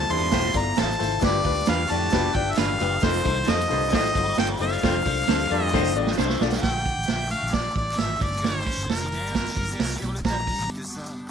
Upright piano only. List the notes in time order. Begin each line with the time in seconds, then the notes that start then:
0.09 E4 F4 A4 C5
0.31 E4 F4 A4 C5
0.54 E4 F4 A4 D5
0.77 E4 F4 A4 C5
0.99 E4 F4 A4 C5
1.21 G2 D4 F4 G4 B4
1.44 D4 F4 G4 B4
1.67 D4 F4 G4 B4
1.90 D4 F4 G4 D5
2.12 D4 F4 G4 B4
2.35 D4 F4 G4 D5
2.57 D4 F4 G4 B4
2.80 D4 F4 G4 B4
3.02 D#4 F4 A4 C5
3.24 D#4 F4 A4 C5
3.46 D#4 F4 A4 C5
3.69 D#4 F4 A4 C5
3.92 D#4 F4 A4 C5
4.14 D#4 F4 A4 C5
4.37 D#4 F4 A4 C5
4.60 D#4 F4 A4 C5
4.83 D4 F4 A4 C5
5.05 D4 F4 A4 C5
5.28 D4 F4 A4 C5
5.50 D4 F4 A4 D5
5.73 D4 F4 A4 C5
5.95 D4 F4 A4 D5
6.18 D4 F4 A4 C5
6.41 D4 F4 A4 D5